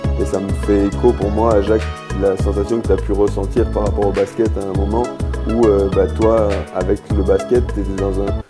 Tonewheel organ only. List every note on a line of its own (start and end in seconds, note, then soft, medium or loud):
0.04 0.45 G#3 loud
0.04 0.45 C#4 medium
0.04 0.46 E4 medium
0.04 0.46 G#4 loud
0.49 0.89 G#3 medium
0.49 0.89 C#4 medium
0.49 0.89 E4 medium
0.49 0.89 G#4 medium
0.92 1.20 G#3 medium
0.92 1.20 C#4 medium
0.92 1.20 E4 medium
0.92 1.20 G#4 medium
1.22 1.49 A3 medium
1.22 1.49 D#4 medium
1.22 1.49 F#4 medium
1.22 1.49 A4 loud
1.51 1.65 A3 medium
1.51 1.65 D#4 medium
1.51 1.65 F#4 medium
1.51 1.65 A4 medium
2.39 2.81 G#3 loud
2.39 2.81 C#4 medium
2.39 2.81 E4 medium
2.39 2.81 G#4 loud
2.84 2.97 G#3 medium
2.84 2.97 C#4 medium
2.84 2.97 E4 medium
2.84 2.97 G#4 medium
3.57 3.98 A3 medium
3.57 3.98 C#4 medium
3.57 3.98 E4 medium
3.57 3.98 A4 loud
4.02 4.14 A3 medium
4.02 4.14 C#4 medium
4.02 4.14 E4 medium
4.02 4.15 A4 medium
4.74 5.16 G#3 loud
4.74 5.16 C#4 medium
4.74 5.16 E4 medium
4.74 5.16 G#4 loud
5.19 5.60 G#3 medium
5.19 5.60 C#4 medium
5.19 5.60 E4 medium
5.19 5.60 G#4 medium
5.63 5.90 G#3 medium
5.63 5.90 C#4 medium
5.63 5.90 E4 medium
5.63 5.90 G#4 medium
5.92 6.19 A3 medium
5.92 6.20 D#4 medium
5.92 6.20 F#4 medium
5.92 6.20 A4 loud
6.22 6.36 A3 medium
6.22 6.36 D#4 medium
6.22 6.36 F#4 medium
6.22 6.36 A4 medium
7.10 7.51 G#3 loud
7.10 7.51 C#4 medium
7.10 7.51 E4 medium
7.10 7.52 G#4 loud
7.55 7.67 G#3 medium
7.55 7.67 C#4 medium
7.55 7.67 E4 medium
7.55 7.68 G#4 medium
8.27 8.42 A3 loud
8.27 8.42 C#4 medium
8.27 8.42 E4 medium
8.27 8.42 A4 loud